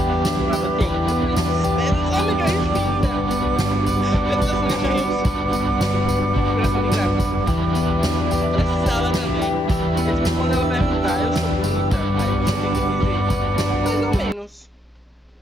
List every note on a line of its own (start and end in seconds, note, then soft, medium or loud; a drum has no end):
0.00 0.76 E2 loud
0.00 0.79 E3 medium
0.00 0.80 G3 medium
0.00 0.81 B3 medium
0.00 1.07 B3 medium
0.00 0.24 D4 medium
0.00 0.81 D4 medium
0.00 0.52 G4 medium
0.00 0.82 B4 medium
0.00 2.73 B4 medium
0.00 11.62 D5 medium
0.00 2.72 E5 medium
0.00 9.41 D6 medium
0.25 1.36 D4 medium
0.25 snare loud
0.25 tambourine medium
0.39 floor tom medium
0.53 0.81 G4 medium
0.53 tambourine medium
0.80 1.33 E2 loud
0.80 1.08 E3 medium
0.80 3.03 E3 medium
0.80 1.08 G3 medium
0.80 1.09 B3 medium
0.80 1.08 D4 medium
0.80 1.64 G4 medium
0.80 1.06 B4 medium
0.80 kick loud
0.80 floor tom loud
0.80 tambourine medium
1.07 3.31 B3 medium
1.07 1.95 D4 medium
1.07 1.97 B4 medium
1.07 tambourine medium
1.11 1.92 B3 medium
1.23 floor tom medium
1.36 1.89 E2 medium
1.36 1.91 D4 medium
1.36 snare loud
1.36 tambourine medium
1.64 2.19 G4 medium
1.64 floor tom medium
1.64 tambourine medium
1.89 2.44 E2 loud
1.89 3.03 G3 medium
1.89 3.04 B3 medium
1.89 2.47 D4 medium
1.89 kick medium
1.89 floor tom medium
1.95 3.04 D4 medium
1.95 3.05 B4 medium
2.19 2.75 G4 medium
2.19 tambourine medium
2.47 2.74 E2 loud
2.47 3.58 D4 medium
2.47 snare loud
2.47 tambourine medium
2.61 floor tom medium
2.75 3.01 F#1 medium
2.75 3.03 G4 medium
2.75 tambourine medium
3.02 3.56 G1 medium
3.02 3.30 G2 medium
3.02 5.24 G2 medium
3.02 3.31 D3 medium
3.02 3.31 G3 medium
3.02 3.31 D4 medium
3.02 3.30 F#4 medium
3.02 3.86 B4 medium
3.02 7.44 B4 medium
3.02 3.28 B4 medium
3.02 7.44 F#5 medium
3.02 kick loud
3.02 floor tom loud
3.02 tambourine medium
3.29 5.52 B3 medium
3.29 4.14 D4 medium
3.29 4.14 F#4 soft
3.29 4.20 B4 medium
3.29 tambourine medium
3.34 4.11 G3 soft
3.45 floor tom medium
3.58 4.11 G1 loud
3.58 4.14 D4 medium
3.58 snare loud
3.58 tambourine medium
3.86 4.41 B4 medium
3.86 floor tom medium
3.86 tambourine medium
4.11 5.21 G1 loud
4.11 5.25 G3 medium
4.11 4.69 D4 medium
4.11 5.25 D4 medium
4.11 kick loud
4.18 5.25 F#4 medium
4.18 5.26 B4 medium
4.42 4.97 B4 medium
4.42 kick medium
4.42 tambourine medium
4.69 5.80 D4 medium
4.69 snare loud
4.69 tambourine medium
4.83 floor tom medium
4.97 5.25 B4 medium
4.97 tambourine medium
5.24 5.78 G1 loud
5.24 5.52 G2 medium
5.24 7.47 G2 medium
5.24 5.53 D3 medium
5.24 5.53 G3 medium
5.24 5.53 D4 medium
5.24 5.52 F#4 medium
5.24 6.08 B4 medium
5.24 5.51 B4 medium
5.24 kick loud
5.24 floor tom loud
5.24 tambourine medium
5.52 7.75 B3 medium
5.52 6.37 D4 soft
5.52 6.36 F#4 medium
5.52 6.42 B4 medium
5.52 tambourine medium
5.56 6.33 G3 soft
5.67 floor tom medium
5.80 6.33 G1 medium
5.80 6.36 D4 medium
5.80 snare loud
5.80 tambourine medium
6.08 6.64 B4 medium
6.08 floor tom medium
6.08 tambourine medium
6.34 6.89 G1 medium
6.34 7.47 G3 medium
6.34 6.92 D4 medium
6.34 7.48 D4 medium
6.34 kick medium
6.40 7.48 F#4 medium
6.40 7.49 B4 medium
6.64 7.19 B4 medium
6.64 kick medium
6.64 tambourine medium
6.92 7.18 G1 medium
6.92 8.02 D4 medium
6.92 snare loud
6.92 tambourine medium
7.06 floor tom medium
7.19 7.46 F#1 medium
7.19 7.47 B4 medium
7.19 kick medium
7.19 tambourine medium
7.46 8.00 E2 loud
7.46 7.75 E3 medium
7.46 9.68 E3 medium
7.46 7.75 G3 medium
7.46 7.75 D4 medium
7.46 7.75 E4 medium
7.46 8.30 G4 medium
7.46 14.32 B4 medium
7.46 7.72 B4 medium
7.46 11.61 E5 medium
7.46 kick loud
7.46 floor tom loud
7.46 tambourine medium
7.74 9.97 B3 medium
7.74 8.59 E4 medium
7.74 8.64 B4 medium
7.74 tambourine medium
7.78 8.59 D4 soft
7.89 floor tom medium
8.03 8.56 E2 medium
8.03 8.57 D4 medium
8.03 snare loud
8.03 tambourine medium
8.31 8.86 G4 medium
8.31 floor tom medium
8.31 tambourine medium
8.55 9.65 E2 loud
8.55 9.69 G3 medium
8.55 9.13 D4 medium
8.55 9.69 D4 medium
8.55 kick medium
8.62 9.69 E4 medium
8.62 9.71 B4 medium
8.86 9.41 G4 medium
8.86 kick medium
8.86 tambourine medium
9.14 10.25 D4 medium
9.14 snare loud
9.14 tambourine medium
9.28 floor tom medium
9.42 9.70 G4 medium
9.42 tambourine medium
9.68 10.22 E2 loud
9.68 9.96 E3 medium
9.68 11.92 E3 medium
9.68 9.97 G3 medium
9.68 9.97 D4 medium
9.68 9.97 E4 medium
9.68 10.53 G4 medium
9.68 9.94 B4 medium
9.68 11.90 E6 medium
9.68 kick loud
9.68 floor tom medium
9.68 tambourine medium
9.96 12.19 B3 medium
9.96 10.81 E4 medium
9.96 10.86 B4 medium
9.96 tambourine medium
10.00 10.81 D4 soft
10.11 floor tom medium
10.25 10.78 E2 medium
10.25 10.80 D4 medium
10.25 snare loud
10.25 tambourine medium
10.53 11.08 G4 medium
10.53 floor tom medium
10.53 tambourine medium
10.77 11.33 E2 loud
10.77 11.92 G3 medium
10.77 11.36 D4 medium
10.77 11.92 D4 medium
10.77 kick medium
10.84 11.93 E4 medium
10.84 11.93 B4 medium
11.08 11.63 G4 medium
11.08 tambourine medium
11.36 11.62 E2 medium
11.36 12.47 D4 medium
11.36 snare loud
11.36 tambourine medium
11.50 floor tom medium
11.64 11.90 F#1 medium
11.64 11.92 G4 medium
11.64 tambourine medium
11.91 12.44 G1 loud
11.91 12.19 G2 medium
11.91 14.12 G2 medium
11.91 12.19 D3 medium
11.91 12.20 G3 medium
11.91 12.20 D4 medium
11.91 12.19 F#4 medium
11.91 12.75 B4 medium
11.91 12.17 B4 medium
11.91 14.32 D5 medium
11.91 14.32 F#5 medium
11.91 14.12 D6 medium
11.91 kick loud
11.91 floor tom loud
11.91 tambourine medium
12.18 14.32 B3 medium
12.18 13.03 D4 soft
12.18 13.03 F#4 medium
12.18 13.09 B4 medium
12.18 tambourine medium
12.22 13.00 G3 soft
12.33 floor tom medium
12.47 13.00 G1 loud
12.47 13.02 D4 medium
12.47 snare loud
12.47 tambourine medium
12.75 13.30 B4 medium
12.75 floor tom medium
12.75 tambourine medium
13.00 14.10 G1 medium
13.00 14.13 G3 medium
13.00 13.58 D4 medium
13.00 14.14 D4 medium
13.00 kick medium
13.07 14.14 F#4 medium
13.07 14.15 B4 medium
13.30 13.85 B4 medium
13.30 kick loud
13.30 tambourine medium
13.58 14.32 D4 medium
13.58 snare loud
13.58 tambourine medium
13.72 floor tom medium
13.86 14.14 B4 medium
13.86 tambourine medium
14.12 14.32 G1 loud
14.12 14.32 G2 medium
14.12 14.32 D3 medium
14.12 14.32 G3 medium
14.12 14.32 D4 medium
14.12 14.32 F#4 medium
14.12 14.32 B4 medium
14.12 14.32 E6 medium
14.12 kick loud
14.12 floor tom loud
14.12 tambourine medium